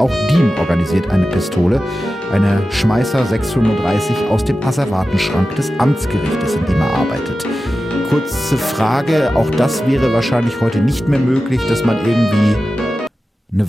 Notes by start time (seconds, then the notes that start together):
0.05 G#1 B4 D#5, davul low
0.34 G#3 B3 G#4 C#5, davul high
0.47 davul high
0.56 D#2, davul high
0.71 davul high
0.85 G#3 B3 G#4 B4
1.06 G#1 B4 D#5, davul low
1.31 G#3 B3 A#4 C#5, davul high
1.53 G#3 B3, davul high
1.63 davul high
1.72 G#1 G4, davul low
1.78 B4
2.00 G3 A#3 G4, davul high
2.06 A#4
2.12 davul high
2.22 A#1, davul high
2.36 davul high
2.49 G3 A#3 E4, davul high
2.56 G#4
2.72 G#1 G4 B4, davul low
2.97 G3 A#3 G4 A#4
3.18 G3 A#3 G4 A#4, davul high
3.28 davul high
3.37 G#1 D#4 G#4, davul low
3.47 D#4 G4
3.57 D#4 G#4
3.65 G#3 B3, davul high
3.88 D#2, davul high
4.02 davul high
4.16 G#3 B3, davul high
4.27 davul high
4.37 G#1, davul low
4.50 davul high
4.62 G#3 B3, davul high
4.72 davul high
4.82 G#3 B3, davul high
4.92 davul high
4.98 A#3 C#5, davul low
5.04 G#1 G#3 B4
5.15 davul high
5.30 D#3 G#3 B3, davul high
5.34 G4
5.52 D#2 D#3, davul high
5.56 G#4
5.80 G3 G#3 B3, davul high
5.84 A#4
6.01 G#1 G#3, davul low
6.06 B4
6.14 davul high
6.26 G#3 A#3 B3, davul high
6.30 C#5
6.37 davul high
6.46 G#3 B3 B4, davul high
6.56 davul high
6.60 B3 D#5
6.66 A#1 A#3 C#5, davul low
6.82 davul high
6.93 G#3 A#3 C#4 B4, davul high
7.15 E2 E3 A#4, davul high
7.43 E3 A#3 C#4 G#4, davul high
7.64 A#1 E3 A#4, davul low
7.79 davul high
7.90 A#3 C#4, davul high
8.12 A#3 C#4, davul high
8.21 davul high
8.30 D#2 G3 B4, davul low
8.45 davul high
8.58 D#3 G3 D#4 G4, davul high
8.80 A#1 D#3 G#4, davul high
8.85 D#3 G4
8.94 E3 G#4
9.08 G3 D#4 A#4, davul high
9.28 D#2 G3, davul low
9.32 B4
9.41 davul high
9.53 G3 A#3 D#4, davul high
9.58 C#5
9.64 davul high
9.73 G3 G#3 D#4 B4, davul high
9.85 davul high
9.94 A#1 A#3 C#5, davul low
10.09 davul high
10.20 G#3 A#3 C#4 B4, davul high
10.43 E2 E3 A#4, davul high
10.56 davul high
10.70 E3 A#3 C#4 G#4, davul high
10.90 A#1 E3 A#4, davul low
11.15 A#3 C#4, davul high
11.26 davul high
11.36 A#3 C#4, davul high
11.46 davul high
11.55 G#1 D#3 A#4, davul low
11.71 davul high
11.84 E3 B3 D#4 G#4, davul high
12.03 D#2 B3 D#5, davul high
12.32 A#3 B3 D#4 C#5, davul high
12.52 G#1 G#3 B4, davul low
12.65 davul high
12.76 A#3 B3 D#4 C#5, davul high
12.89 davul high
12.97 B3 D#4 D#5, davul high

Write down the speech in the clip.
auch Diem organisiert eine Pistole, eine Schmeißer 635 aus dem Asservatenschrank des Amtsgerichtes, in dem er arbeitet. Kurze Frage, auch das wäre wahrscheinlich heute nicht mehr möglich, dass man irgendwie eine